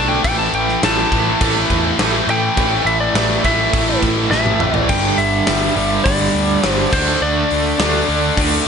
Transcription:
Already playing: picked electric bass B1, distorted electric guitar D3 A3 D4
0.08 lead electric guitar G5
0.24 picked electric bass A1, distorted electric guitar A2 E3 A3, lead electric guitar G5, kick, crash
0.39 lead electric guitar A5
0.53 picked electric bass A1, lead electric guitar G5, crash
0.69 snare
0.83 picked electric bass A1, distorted electric guitar A2 E3 A3, lead electric guitar A5, snare, crash
0.98 snare
1.12 picked electric bass A1, distorted electric guitar A2 E3 A3, kick, crash
1.41 picked electric bass A1, distorted electric guitar A2 E3 A3, kick, crash
1.70 picked electric bass E2, kick, crash
1.99 picked electric bass A1, distorted electric guitar A2 E3 A3, snare, crash
2.27 picked electric bass A2, distorted electric guitar A2 E3 A3, lead electric guitar G5, crash
2.57 picked electric bass A1, distorted electric guitar A2 E3 A3, kick, crash
2.85 picked electric bass A1, lead electric guitar E5, crash
3.00 lead electric guitar D5
3.14 picked electric bass A1, distorted electric guitar A2 E3 A3, snare, crash
3.30 snare
3.44 picked electric bass A1, distorted electric guitar A2 E3 A3, lead electric guitar E5, kick, crash
3.73 picked electric bass A1, distorted electric guitar A2 E3 A3, kick, crash
4.02 picked electric bass A1, kick, crash
4.30 picked electric bass A1, distorted electric guitar A2 E3 A3, lead electric guitar E5, snare
4.46 mid tom
4.60 picked electric bass A1, distorted electric guitar A2 E3 A3, mid tom
4.74 lead electric guitar D5, floor tom
4.88 picked electric bass G1, distorted electric guitar G2 D3 G3, lead electric guitar G5, kick, crash
5.18 picked electric bass G1, lead electric guitar E5, open hi-hat
5.46 picked electric bass G1, distorted electric guitar G2 D3 G3, snare, open hi-hat
5.75 picked electric bass G1, distorted electric guitar G2 D3 G3, open hi-hat
5.79 distorted electric guitar G2
6.04 picked electric bass G1, distorted electric guitar G2 D3 G3, lead electric guitar D5, kick, open hi-hat
6.35 picked electric bass D2, open hi-hat
6.63 picked electric bass G1, distorted electric guitar G2 D3 G3, snare, open hi-hat
6.69 lead electric guitar C5
6.92 picked electric bass D2, distorted electric guitar D3 A3 D4, lead electric guitar C5, kick, crash
7.20 picked electric bass D2, distorted electric guitar D3 A3 D4, lead electric guitar D5
7.51 picked electric bass D2, open hi-hat
7.79 picked electric bass D2, distorted electric guitar D3 A3 D4, snare, open hi-hat
8.08 picked electric bass D2, distorted electric guitar D3 A3 D4, open hi-hat
8.36 picked electric bass D2, distorted electric guitar D3 A3 D4, kick, open hi-hat

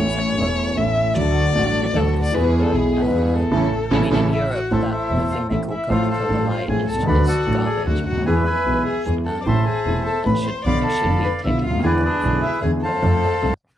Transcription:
Already playing: double bass A1, grand piano E3 A3, string section A3 C#4 E4, violin C#5
0.00 grand piano A1 A2 C#4 A4
0.35 double bass E1, grand piano E1 E2 E3 A3 C#4, string section A3 C#4 E4
0.40 grand piano A4
0.75 double bass A1, grand piano A1 A2 E3 A3 C#4 A4, string section A3 C#4 E4, violin E5
1.14 double bass D2, grand piano D2 D3 F#3 A3 D4 A4, string section A3 D4 F#4, violin D5
1.53 double bass A1, grand piano A1 A2 F#3 A3 D4, string section A3 D4 F#4
1.57 grand piano A4
1.93 double bass D2, grand piano D2 D3 F#3 A3 D4 A4, string section A3 D4 F#4, violin A4
2.22 violin D5
2.32 double bass E2, grand piano E2 E3 G#3 B3, string section B3 E4 G#4, violin B4
2.36 grand piano G#4
2.62 violin A4
2.71 double bass B1, grand piano B1 B2 E3 G#3 B3 G#4, string section B3 E4 G#4, violin G#4
3.02 violin B4
3.10 double bass E2, grand piano E2 E3 G#3 B3, string section B3 E4 G#4
3.14 grand piano G#4
3.26 violin B4
3.34 violin A4
3.51 double bass A1, grand piano C#3 E3 A3, string section C#4 E4 A4
3.91 double bass A1, grand piano C#3 E3 A3, string section C#4 E4 A4
4.11 double bass A1, grand piano C#3 E3 A3, string section C#4 E4 A4
4.32 violin E4, bandoneon E5
4.51 violin F#4, bandoneon F#5
4.71 grand piano A1 A2 E3 A3 C4 A4, double bass A1, violin A4, bandoneon C5 E5 A5
4.91 violin E4, bandoneon A4 C5 E5
5.11 double bass E1, grand piano E1 E2 E3 A3 C4 A4
5.31 violin F4, bandoneon F5
5.50 grand piano A1 A2 E3 A3 C4 A4, double bass A1, violin E4, bandoneon E5
5.70 violin E4, bandoneon E5
5.90 grand piano A1 A2 F3 A3 C4 A4, double bass A1, violin F4, bandoneon A4 C5 F5
6.10 violin A4, bandoneon C5 F5 A5
6.29 grand piano A1 A2 F3 A3 C4 A4, double bass A1
6.50 violin F4, bandoneon F5
6.68 grand piano A1 A2 F3 A3 C4 A4, double bass A1, violin G#4, bandoneon G#5
6.88 double bass C2, violin A4, bandoneon A5
6.93 grand piano B1
6.98 grand piano C2
7.03 grand piano C#2
7.07 grand piano D2 D3 F#3 A3 D4 A4, double bass D2, violin B4, bandoneon D5 F#5 B5
7.27 violin F#4, bandoneon A4 D5 F#5
7.47 double bass A1, grand piano A1 A2 F#3 A3 D4 A4
7.66 violin G#4, bandoneon G#5
7.85 double bass D2, grand piano D2 D3 F#3 A3 D4 A4, violin F#4, bandoneon F#5
8.05 double bass D2, violin F#4, bandoneon F#5
8.12 grand piano C#2
8.17 grand piano D2
8.22 grand piano D#2, bandoneon G#5
8.26 double bass E2, grand piano E2 E3 G#3 B3 G#4, violin G#4, bandoneon B4 E5
8.45 violin B4, bandoneon E5 G#5 B5
8.65 double bass B1, grand piano B1 B2 E3 G#3 B3 G#4
8.86 violin G#4, bandoneon G#5
9.05 double bass E2, grand piano E2 E3 G#3 B3 G#4, violin G#4, bandoneon G#5
9.25 violin A4, bandoneon A5
9.41 violin D5, bandoneon D6
9.45 double bass A1, grand piano A1 A2 C3 E3 A3 E4, violin C5, bandoneon E5 A5 C6
9.65 violin G#4, bandoneon C5 E5 G#5
9.86 double bass E1, grand piano E1 E2 C3 E3 A3 E4
10.05 violin A4, bandoneon A5
10.25 double bass A1, grand piano A1 A2 C3 E3 A3 E4, violin B4, bandoneon B5
10.45 violin C5, bandoneon C6
10.64 double bass B1, grand piano B1 B2 D3 F3 B3 F4, violin D5, bandoneon F5 B5 D6
10.84 violin A4, bandoneon D5 F5 A5
11.05 double bass F1, grand piano F1 F2 D3 F3 B3 F4
11.23 violin B4, bandoneon B5
11.44 grand piano B1 B2 D3 F3 B3 F4, double bass B1, violin E4, bandoneon E5
11.63 double bass D2, violin F4, bandoneon F5
11.70 grand piano C#2
11.75 grand piano D2
11.79 grand piano D#2
11.83 double bass E2, grand piano E2 D3 E3 G#3 B3 E4, violin G#4, bandoneon B4 D5 G#5
12.03 violin D4, bandoneon G#4 B4 D5
12.23 double bass B1, grand piano B1 B2 D3 G#3 B3 E4
12.42 violin E4, bandoneon E5
12.62 double bass E2, grand piano E2 D3 E3 G#3 B3 E4, violin G#4, bandoneon G#5
12.81 violin A4, bandoneon C5 F5 A5
13.02 double bass F2, grand piano F2 F3 A3 C4 A4
13.42 grand piano C2 C3 F3 A3 C4 A4, double bass C2

